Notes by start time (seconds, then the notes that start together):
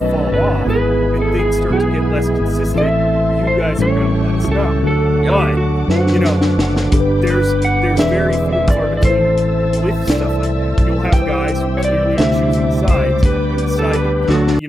Already playing: B1 B2 D#3 A3 B3 C#4 D#4 F#4 A4 B4 C#5 D#5 A5 B5
0.32 G1 B4
0.63 G#1 G#2 E3 G#3 B3 E4 G#4 B4 E5 G#5
0.68 F#4 B4
0.74 G#4
1.22 A4
1.40 G#4
1.70 B1 B3 E4 G#4
2.40 G#1
2.74 A1 A2 A3 C4 E4 G#4 A4 C5 E5 A5 C6
2.84 A4
3.47 C5
3.78 A1 A2 G3 A3 C#4 E4 G4 A4 G5 C#6
3.82 C#5
4.48 C#2 A4
4.82 D2 D3 F#3 D4 F#4 A4 D5 F#5 D6
4.87 A4
5.39 G4
5.57 F#4
5.87 F#2 D4 F#4 B4, snare
5.91 F#4
5.96 C5
6.07 snare
6.25 snare
6.42 snare
6.57 F#1, snare
6.76 snare
6.91 G1 G2 G3 B3 D4 G4 A4 B5, kick, closed hi-hat
7.00 B4
7.27 B4, closed hi-hat
7.62 F#5, closed hi-hat
7.96 E1 E3 G#3 C4 E4 G#4 B4 D5 E5 G#5, snare, closed hi-hat
8.32 closed hi-hat
8.52 E5
8.67 G#1 D5, kick, closed hi-hat
8.97 E4 D5 E6
9.02 A1 A2 E3 A3 C4 A4 B4 C5 A5, kick, closed hi-hat
9.10 C5
9.37 closed hi-hat
9.73 closed hi-hat
10.07 C2 E4 A4 D5, snare, closed hi-hat
10.43 closed hi-hat
10.78 B1, kick, closed hi-hat
11.13 C2 C3 G3 C4 E4 G4 B4 G5, kick, closed hi-hat
11.22 C5
11.48 closed hi-hat
11.77 C#5
11.82 D5, closed hi-hat
12.17 D2 C3 A3 D4 E4 G4 C5 E5 D6, snare, closed hi-hat
12.53 closed hi-hat
12.87 C#2 C5, kick, closed hi-hat
13.22 D2 D3 B3 D4 G4 B4 D5 B5, kick, closed hi-hat
13.58 closed hi-hat
13.79 A4
13.85 A#4
13.92 B4, closed hi-hat
14.26 D2 D3 F#3 A3 D4 F#4 A4 F#5 A5, snare
14.30 F#4 A4
14.47 snare